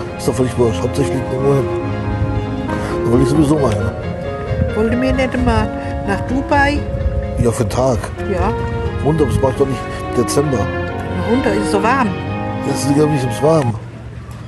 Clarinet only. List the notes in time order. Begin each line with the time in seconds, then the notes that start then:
0.28 A#3
0.72 C4
0.93 F4
1.15 D#4
1.37 F#4
1.59 F4
1.80 C#4
2.02 D#4
2.24 C#4
2.45 C4
2.68 D#4
2.90 F4
3.35 F#4
3.58 C5
3.79 A#4
4.24 G#4
4.47 C5
4.69 A#4
4.90 D#5
5.14 C#5
5.59 C#4
6.04 D#4
6.29 E4
6.75 G#4
8.16 F4
8.40 A#4
8.86 G#4
9.54 F#4
10.44 F4
10.88 A#4
12.27 C5
12.75 D#5
12.98 G#5
13.45 F#5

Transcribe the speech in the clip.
Ist doch völlig wurscht. Hauptsächlich fliegt irgendwo hin. Da will ich sowieso mal hin. Wollte mir nicht mal nach Dubai? Ja, für den Tag. Ja. Runter, das mache ich doch nicht im Dezember. Na runter, ist so warm. Das geht doch nicht ums Warm.